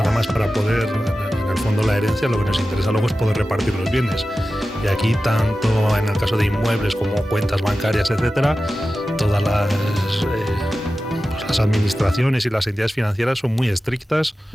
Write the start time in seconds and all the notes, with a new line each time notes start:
Already playing: E5
0.05 A1 G3 A3 C4 E4 G4 A4 C5, kick, closed hi-hat, crash
0.30 A1 C4 E4 G4 A4, kick, closed hi-hat
0.43 A1 D5 D#5
0.55 snare, clap, closed hi-hat
0.68 A1
0.81 C5 D5, closed hi-hat
0.94 A2
1.07 A1 E5, kick, closed hi-hat
1.32 A1 C4 E4 G4 A4 C5 E5, kick, closed hi-hat
1.57 C2, snare, clap, closed hi-hat
1.83 B1 B4, open hi-hat
2.08 A1 C4 E4 G4 B4 C5, kick, closed hi-hat
2.33 A1 C4 E4 G4 A4, closed hi-hat
2.46 A1 D5
2.59 snare, clap, closed hi-hat
2.72 A1
2.84 C5, closed hi-hat
2.97 A2
3.10 A1 E5, kick, closed hi-hat
3.35 A1 C4 E4 G4 A4 E5, kick, closed hi-hat
3.61 C2, snare, clap, closed hi-hat
3.86 B1 E5, kick, open hi-hat
4.12 G1 D4 F#4 G4 B4 F#5, kick, closed hi-hat
4.37 G1 D4 F#4 G4 B4, kick, closed hi-hat
4.50 G1 D5
4.62 D5, snare, clap, closed hi-hat
4.75 G1
4.88 B4 C5, closed hi-hat
5.01 G2
5.13 G1 C5 D5, kick, closed hi-hat
5.39 G1 D4 F#4 G4 B4 D5, kick, closed hi-hat
5.64 B1, snare, clap, closed hi-hat
5.77 A4
5.90 A1 A4, open hi-hat
6.15 G1 D4 F#4 G4 B4, kick, closed hi-hat
6.40 G1 D4 F#4 G4 B4, kick, closed hi-hat
6.53 G1 D5
6.66 snare, clap, closed hi-hat
6.79 G1
6.91 B4, closed hi-hat
7.04 G2
7.17 G1 D5, kick, closed hi-hat
7.42 G1 D4 F#4 G4 B4 D5, kick, closed hi-hat
7.67 B1, snare, clap, closed hi-hat
7.93 A1 E5, kick, open hi-hat
8.18 E2 B2 E3 D4 E4 G4 B4, kick, closed hi-hat
8.44 E2 D4 E4 G4 B4, kick, closed hi-hat
8.57 E2 D5
8.69 snare, clap, closed hi-hat
8.82 E2
8.95 B4 D5, closed hi-hat
9.07 E3
9.20 E2 E5, kick, closed hi-hat
9.45 E2 D4 E4 G4 C5 D5 E5, kick, closed hi-hat
9.71 G2, snare, clap, closed hi-hat
9.96 F#2 B4, open hi-hat
10.22 E2 D4 E4 G4 B4, kick, closed hi-hat
10.47 E2 D4 E4 G4 B4, closed hi-hat
10.60 E2 D5
10.72 snare, clap, closed hi-hat
10.85 E2
10.98 B4, closed hi-hat
11.11 E3
11.24 E2 E5, kick, closed hi-hat
11.49 E2 D4 E4 G4 B4 E5, kick, closed hi-hat
11.74 F#2, snare, clap, closed hi-hat
12.00 E2 E5, kick, open hi-hat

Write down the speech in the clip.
Además, para poder, en el fondo, la herencia, lo que nos interesa luego es poder repartir los bienes. Y aquí, tanto en el caso de inmuebles como cuentas bancarias, etcétera, todas las eh, pues las administraciones y las entidades financieras son muy estrictas